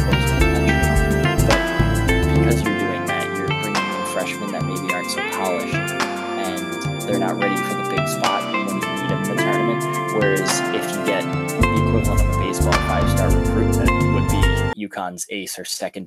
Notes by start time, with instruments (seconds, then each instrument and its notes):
Already playing: fretless electric bass C2, ambient pad C3 G3 A#3 E5, fm electric piano A#3 D4 E4 G4, clean electric guitar A4, synth texture G6
0.12 clean electric guitar A#4, high conga, low conga
0.27 shaker
0.37 fretless electric bass D2, ambient pad D3 F3 C4, fm electric piano C4 E4 F4, kick, shaker
0.41 fm electric piano A4, clean electric guitar A4
0.55 shaker
0.68 clean electric guitar G4, high conga
0.82 fretless electric bass D2, shaker
0.95 kick, shaker
1.11 high conga, shaker
1.24 clean electric guitar F4, low conga
1.38 fretless electric bass A1, low conga, shaker
1.52 clean electric guitar E4, kick, clap, shaker
1.67 shaker
1.79 fretless electric bass A1, high conga, low conga
1.95 shaker
2.07 fm electric piano C4 E4 F4 A4, clean electric guitar A4, kick, shaker
2.22 fretless electric bass D2, low conga, shaker
2.35 fm electric piano C4 E4 F4 A4, low conga
2.51 high conga, shaker
2.62 fm electric piano G2 A#3 C4 D4 F4 A4, ambient pad G3 A#3 C4 F4 A4, clean electric guitar F4, synth texture D6, shaker
2.79 shaker
3.07 clean electric guitar G4, shaker
3.20 shaker
3.35 shaker
3.48 clean electric guitar A4, low conga
3.63 shaker
3.76 clean electric guitar C5, clap, shaker
3.92 shaker
4.20 shaker
4.33 shaker
4.48 shaker
4.61 low conga
4.76 shaker
4.89 clean electric guitar C5, shaker
5.04 shaker
5.18 clean electric guitar A4
5.32 shaker
5.45 shaker
5.60 shaker
5.72 clean electric guitar F4, low conga
5.88 shaker
6.01 clap, shaker
6.16 shaker
6.44 clean electric guitar E4, shaker
6.57 shaker
6.72 shaker
6.85 low conga
7.00 shaker
7.10 fm electric piano C3 A#3 D4 E4, ambient pad C3 E4, shaker
7.14 fm electric piano G4
7.28 shaker
7.42 clean electric guitar G4
7.56 shaker
7.69 shaker
7.85 shaker
7.97 clean electric guitar E5, low conga
8.12 shaker
8.25 clean electric guitar D5, clap, shaker
8.41 shaker
8.54 clean electric guitar C5
8.68 shaker
8.81 clean electric guitar A4, shaker
8.97 shaker
9.09 low conga
9.25 shaker
9.35 fm electric piano D3 C4 F4 A4 E5, ambient pad D3 F3 C4 E5, clean electric guitar F4, shaker
9.53 shaker
9.81 shaker
9.94 shaker
10.09 shaker
10.21 clean electric guitar G4, low conga
10.37 shaker
10.49 clean electric guitar F4, clap, shaker
10.65 shaker
10.93 shaker
11.06 clean electric guitar A4, shaker
11.21 shaker
11.33 low conga
11.49 shaker
11.59 fretless electric bass G1, ambient pad C3 A#3 F4 A5, fm electric piano A#3 C4 F4, kick, shaker
11.63 fm electric piano A4, clean electric guitar C5
11.77 low conga, shaker
12.04 fretless electric bass G1, shaker
12.17 kick, shaker
12.33 shaker
12.60 fretless electric bass D2, shaker
12.73 clean electric guitar D5, kick, clap, shaker
12.89 shaker
13.01 fretless electric bass G1, low conga
13.17 shaker
13.29 fm electric piano A#3 C4 F4 A4, kick, shaker
13.44 fretless electric bass G1, shaker
13.57 fm electric piano A#3 C4 F4 A4
13.73 shaker
13.83 fretless electric bass G1, fm electric piano A#3 C4 F4, ambient pad G4, kick, shaker
13.87 clean electric guitar C5, fm electric piano A5
14.01 low conga, shaker
14.28 fretless electric bass G1, shaker
14.42 clean electric guitar A#4, kick, shaker
14.57 shaker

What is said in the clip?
closer in the country. But because you're doing that, you're bringing in freshmen that maybe aren't so polished and they're not ready for the big spot when you need them in the tournament. Whereas if you get the equivalent of a baseball five star recruit that would be UConn's ace or second